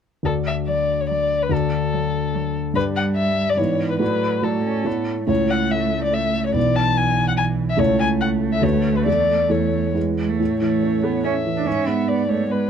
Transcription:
0.23 D2 D4 F#4 A4 D5
0.47 E5
0.68 F#3 D5
1.00 C#5
1.09 F#3 D5
1.42 B4
1.49 D2 D4 F#4 A4 D5
1.93 F#3
2.35 F#3
2.74 G2 G3 D4 G4 B4 D5
2.96 F#5
3.16 E5
3.49 D5
3.57 G#2 E3 B3 E4 C#5 D5
3.90 B4
3.99 A2 F#3 A3 F#4 B4 D5
4.42 A2 F#3 A3 F#4 A4 D5
4.65 C#4
4.84 A2 A3 B3 E4 C#5
5.20 A3
5.27 C#2 A3 E4 C#5
5.50 F#5
5.71 E5
6.04 D5
6.14 E5
6.46 C#5
6.53 B1 B3 E4 D5
6.57 E3
6.76 A5
6.97 G#5
7.28 F#5
7.37 G#5
7.70 E5
7.77 C#2 A3 E4 C#5
8.00 G#5
8.21 F#5
8.53 E5
8.62 D2 A3 F#4 B4 C#5
8.97 B4
9.06 E2 A3 E4 A4 D5
9.49 E2 A3 E4 A4 C#5
9.94 E2 G#3 B3 E4 G#4
10.17 G#3
10.29 A3
10.40 A2 C#5
10.61 E3 A3
10.83 C#4
11.04 B3 A4
11.24 C#4 E5
11.45 E3
11.57 D4
11.66 G#2 C#4
11.87 G#3 B3
12.08 B3 D5
12.29 A3 C#5 D5
12.50 G#3 B3 B4

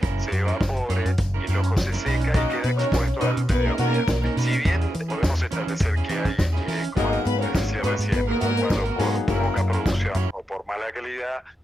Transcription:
0.01 F#1 C#4 E4 A#4, kick, closed hi-hat, tambourine
0.20 tambourine
0.30 F#2, muted clean electric guitar stroke, closed hi-hat, tambourine
0.45 C#4 E4 A#4, closed hi-hat
0.61 F#1, kick, snare, tambourine
0.76 muted clean electric guitar stroke, closed hi-hat
0.89 F#2 C#4 E4 C#5, closed hi-hat, tambourine
1.05 F#2, muted clean electric guitar stroke, closed hi-hat, tambourine
1.18 F#1, muted clean electric guitar stroke, kick, closed hi-hat, tambourine
1.34 C#4 E4 A#4
1.47 F#2 C#4 E4 A#4, closed hi-hat, tambourine
1.62 muted clean electric guitar stroke, closed hi-hat, tambourine
1.77 F#1, muted clean electric guitar stroke, kick, snare, tambourine
1.92 C#4 E4 A#4, snare, closed hi-hat
2.06 B1 C#4 D#4 B4, open hi-hat, tambourine
2.21 muted clean electric guitar stroke, closed hi-hat, tambourine
2.34 A#3 C#4 D#4 F#4 A#4 D#5, kick, closed hi-hat, tambourine
2.50 closed hi-hat, tambourine
2.63 B2 B3 B4, muted clean electric guitar stroke, closed hi-hat, tambourine
2.78 A#3 C#4 D#4 F#4 A#4 C#5, closed hi-hat
2.92 B1, kick, snare, tambourine
3.07 muted clean electric guitar stroke, closed hi-hat
3.20 B2 F#3 B3 C#4 D#4 B4, closed hi-hat, tambourine
3.35 B2, muted clean electric guitar stroke, closed hi-hat, tambourine
3.49 B1 B3 B4, muted clean electric guitar stroke, kick, closed hi-hat, tambourine
3.64 G#3 A#3 C#4 D#4 E4 G#4 A#4
3.78 B2 D#3 F#3 A#3 C#4 D#4 F#4 A#4, closed hi-hat, tambourine
3.94 muted clean electric guitar stroke, closed hi-hat
4.07 B1, muted clean electric guitar stroke, kick, snare, tambourine
4.22 C#4 D#4 A#4, snare
4.36 B2 C#4 D#4 B4, open hi-hat, tambourine
4.51 muted clean electric guitar stroke, closed hi-hat, tambourine
4.65 E2 C#4 E4 G#4, kick, closed hi-hat, tambourine
4.81 closed hi-hat
4.94 E3, muted clean electric guitar stroke, closed hi-hat, tambourine
5.09 C#4 E4 G#4, closed hi-hat
5.23 E2, kick, snare, tambourine
5.38 muted clean electric guitar stroke
5.51 E3 C#4 E4 A#4, closed hi-hat, tambourine
5.66 E3, muted clean electric guitar stroke, closed hi-hat, tambourine
5.79 E2, muted clean electric guitar stroke, kick, closed hi-hat, tambourine
5.96 C#4 E4 G#4, closed hi-hat
6.09 E3 C#4 E4 G#4, closed hi-hat, tambourine
6.25 muted clean electric guitar stroke, kick, closed hi-hat, tambourine
6.38 E2, muted clean electric guitar stroke, kick, snare, tambourine
6.53 C#4 E4 G#4, snare
6.67 E3 C#4 E4 A#4, open hi-hat, tambourine
6.83 muted clean electric guitar stroke, closed hi-hat
6.95 G#1 F#3 A#3 B3 D#4 F#4 G#4 A#4 D#5, kick, closed hi-hat, tambourine
7.13 closed hi-hat, tambourine
7.25 G#2 B3 B4, muted clean electric guitar stroke, closed hi-hat, tambourine
7.41 B3 C#4 F#4 A#4 C#5, closed hi-hat
7.55 G#1, kick, snare, tambourine
7.70 muted clean electric guitar stroke
7.83 G#2 F#3 B3 D#4 F#4 B4, closed hi-hat, tambourine
7.98 G#2, muted clean electric guitar stroke, closed hi-hat, tambourine
8.12 G#1 B3 B4, muted clean electric guitar stroke, kick, closed hi-hat, tambourine
8.27 D#3 G#3 A#3 B3 F#4 G#4 A#4
8.40 G#2 D#3 F#3 A#3 B3 F#4 A#4, closed hi-hat, tambourine
8.56 muted clean electric guitar stroke, closed hi-hat, tambourine
8.69 G#1, muted clean electric guitar stroke, kick, snare, tambourine
8.84 B3 F#4 A#4, closed hi-hat
8.98 G#2 F#3 A#3 B3 D#4 F#4 G#4 B4, open hi-hat, tambourine
9.14 muted clean electric guitar stroke, closed hi-hat
9.28 F#1 F#3 A#3 C#4 E4 G#4 A#4, kick, closed hi-hat, tambourine
9.36 A#4
9.44 tambourine
9.56 F#2, muted clean electric guitar stroke, closed hi-hat, tambourine
9.72 C#4 E4 A#4, closed hi-hat
9.86 F#1, kick, snare, tambourine
10.01 muted clean electric guitar stroke
10.14 F#2 C#4 E4 C#5, closed hi-hat, tambourine

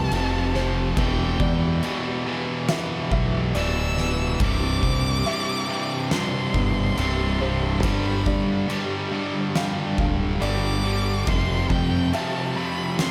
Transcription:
Already playing: F2 C3 F3 C4 E4 G4 A4 B4 A5
0.11 F1 F2 C3 F3, crash
0.54 F2 C3 F3 C5, snare
0.97 E1 E2 B2 E3 G4 D5 G5, kick, crash
1.40 E2 D5, kick
1.83 E2 B2 E3, crash
2.26 E2 B2 E3
2.68 E2 B2 E3 E5, snare, crash
3.12 B1 E5, kick
3.54 D1 E2 B2 E3 D5 E6, crash
3.97 E2 B2 E3, snare
4.40 C1 C2 G2 C3 G3 D6, kick, crash
4.83 C2, kick
5.26 C2 G2 C3 E5, crash
5.69 C2 G2 C3
6.11 C2 G2 C3 C6, snare, crash
6.54 G1 B3, kick
6.97 C1 C2 G2 C3, crash
7.40 C2 G2 C3 C5
7.82 G1 G2 D3 G3 D4 F4 A4 B5, kick, crash
8.26 G2 D5, kick
8.70 G2 D3 G3, crash
9.12 G2 D3 G3
9.55 G2 D3 G3 F5, snare, crash
9.98 D1 F5, kick
10.40 G1 G2 D3 G3 D5 D6, crash
10.84 G2 D3 G3
11.27 F1 F2 C3 F3 A3 E4 G4 C6, kick, crash
11.70 F2 G5, kick
12.12 F2 C3 F3 E5 A5, crash
12.56 F2 C3 F3 B5
12.99 F2 C3 F3 C6, snare, crash

